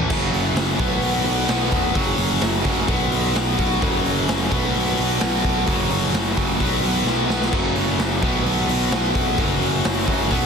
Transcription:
0.08 F#1 F#2 C#3 F#3, kick, crash
0.32 F#1, open hi-hat
0.54 F#1, snare, open hi-hat
0.77 B1 B2 F#3 B3, kick, open hi-hat
1.01 B1, open hi-hat
1.24 B1, open hi-hat
1.47 B1 B2 F#3 B3, snare, open hi-hat
1.62 snare
1.72 E1, kick, open hi-hat
1.93 F#1 F#2 C#3 F#3, kick, open hi-hat
2.18 F#1, open hi-hat
2.41 F#1, snare, open hi-hat
2.62 F#1 F#2 C#3 F#3, kick, open hi-hat
2.86 B1 B2 F#3 B3, kick, open hi-hat
3.12 B1, open hi-hat
3.35 B1, snare, open hi-hat
3.57 B1 B2 F#3 B3, kick, open hi-hat
3.80 F#1 F#2 C#3 F#3, kick, open hi-hat
4.04 F#1, open hi-hat
4.28 F#1, snare, open hi-hat
4.49 B1 B2 F#3 B3, kick, open hi-hat
4.74 B1, open hi-hat
4.97 B1, open hi-hat
5.19 B1 B2 F#3 B3, snare, open hi-hat
5.34 snare
5.44 B1, kick, open hi-hat
5.66 F#1 F#2 C#3 F#3, kick, open hi-hat
5.90 F#1, open hi-hat
6.13 F#1, snare, open hi-hat
6.37 F#1 F#2 C#3 F#3, kick, open hi-hat
6.60 B1 B2 F#3 B3, kick, open hi-hat
6.83 B1, open hi-hat
7.04 B1, snare
7.29 B1 B2 F#3 B3, snare
7.42 snare
7.50 F#1 F#2 C#3 F#3, kick, crash
7.76 F#1, open hi-hat
7.99 F#1, snare, open hi-hat
8.22 B1 B2 F#3 B3, kick, open hi-hat
8.44 B1, open hi-hat
8.68 B1, open hi-hat
8.90 B1 B2 F#3 B3, snare, open hi-hat
9.05 snare
9.15 B1, kick, open hi-hat
9.36 F#1 F#2 C#3 F#3, kick, open hi-hat
9.60 F#1, open hi-hat
9.84 F#1, snare, open hi-hat
10.05 F#1 F#2 C#3 F#3, kick, open hi-hat
10.29 B1 B2 F#3 B3, kick, open hi-hat

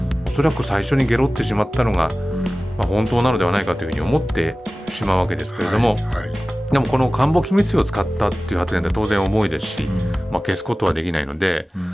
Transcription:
Already playing: B1 A4 C5 E5
0.11 kick, darbuka tek
0.26 F#4 B4, kick, closed hi-hat, darbuka tek
0.49 snare, darbuka tek
0.63 D5, closed hi-hat, darbuka tek
0.84 darbuka tek
1.00 B1 F#4, snare, closed hi-hat, darbuka tek
1.21 darbuka tek
1.36 A1 F#5, closed hi-hat, darbuka tek
1.58 darbuka tek
1.72 B1 F#4 A4, closed hi-hat, darbuka tek
1.94 kick, darbuka tek
2.10 F#1 D5, closed hi-hat, darbuka tek
2.31 darbuka tek
2.46 F#4, snare, closed hi-hat, darbuka tek
2.68 darbuka tek
2.82 B4 F#5, kick, closed hi-hat, darbuka tek
3.05 snare, darbuka tek
3.19 F#4 A4, closed hi-hat, darbuka tek
3.41 darbuka tek, darbuka dum
3.55 B4 D5, snare, closed hi-hat, darbuka tek
3.78 darbuka tek
3.92 B1 F#4, snare, closed hi-hat, darbuka tek
4.14 closed hi-hat, darbuka tek
4.29 A1 F#5, kick, closed hi-hat, darbuka tek
4.51 darbuka tek
4.65 F#4, snare, closed hi-hat, darbuka tek
4.87 snare, closed hi-hat, darbuka tek
5.02 F#1 D5, snare, closed hi-hat, darbuka tek
5.24 darbuka tek, darbuka dum
5.39 F#4, closed hi-hat, darbuka tek
5.61 snare, closed hi-hat, darbuka tek
5.75 A1 F#5, darbuka tek
5.97 closed hi-hat, darbuka tek
6.11 A4 C5, kick, closed hi-hat, darbuka tek
6.33 snare, darbuka tek
6.49 C5, closed hi-hat, darbuka tek
6.70 darbuka tek
6.85 A1 G4 A4, snare, closed hi-hat, darbuka tek
7.07 darbuka tek
7.22 G1 E5, closed hi-hat, darbuka tek
7.43 darbuka tek
7.58 A1 A4, closed hi-hat, darbuka tek
7.79 kick, darbuka tek
7.95 E1 C5, closed hi-hat, darbuka tek
8.16 darbuka tek
8.32 A4, snare, closed hi-hat, darbuka tek
8.54 darbuka tek
8.68 E5, closed hi-hat, darbuka tek
8.89 kick, darbuka tek
9.04 A4 B4, open hi-hat, darbuka tek
9.26 kick, darbuka tek, darbuka dum
9.41 C5, closed hi-hat, darbuka tek
9.62 snare, darbuka tek
9.77 A1 A4 C5, snare, closed hi-hat, darbuka tek
9.99 closed hi-hat, darbuka tek
10.14 G1 E5, kick, closed hi-hat, darbuka tek
10.35 darbuka tek
10.51 A4, closed hi-hat, darbuka tek
10.71 darbuka tek
10.87 E1 C5, closed hi-hat, darbuka tek

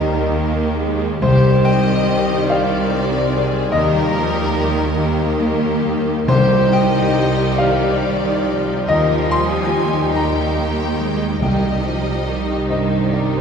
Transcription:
Already playing: D#2 D#3 G3 A#3 D#4 G4 A#4 D#5
0.34 A#3
0.55 D#4
0.77 G#3
1.00 D#4
1.20 C2 C3 D#3 G3 C4 G4 C5
1.45 C4
1.65 D#5 G5
1.88 D#4
2.31 D#4
2.48 C4 D#4 G4 D5 F5 G5
2.71 D#4
2.90 C4 A#4
3.32 C4 G#4
3.52 G3
3.71 D#2 D#3 G3 A#3 G4 A#4 D#5
3.94 G3
4.12 F3 D#4
4.55 D#3 D#4
4.96 D#3 A#3 D#4 G4
5.39 G3
5.61 D#4
5.83 G3
6.06 D#4
6.28 C2 C3 D#3 G3 D#4 G4 C5
6.52 C4
6.73 G3 D#5 G5
6.95 D#4
7.38 D#4
7.57 D#3 D#4 G4 D5 F5
7.79 D#4
8.00 D#3 C4
8.22 G3
8.44 F3 C4
8.67 G3
8.87 D#2 D#3 G3 D#4 G4 A#4 D#5
9.11 G3
9.31 G#5 C6
9.55 A#4
9.76 D#4
9.96 G4
10.16 D#3 G3 D#4 G4 G5 A#5
10.39 G4
10.58 G3 A#3
10.80 D#4
11.00 G3 G#3
11.21 D#4
11.41 C2 C3 D#3 G3 D#4 G4 D#5 G5
11.63 C4
11.83 F3 G3
12.06 D#4
12.26 D#3 G4
12.50 D#4
12.69 G2 G4 C5 D#5
12.92 D#4
13.13 C4 A#4 D5
13.35 G3 G#4 C5

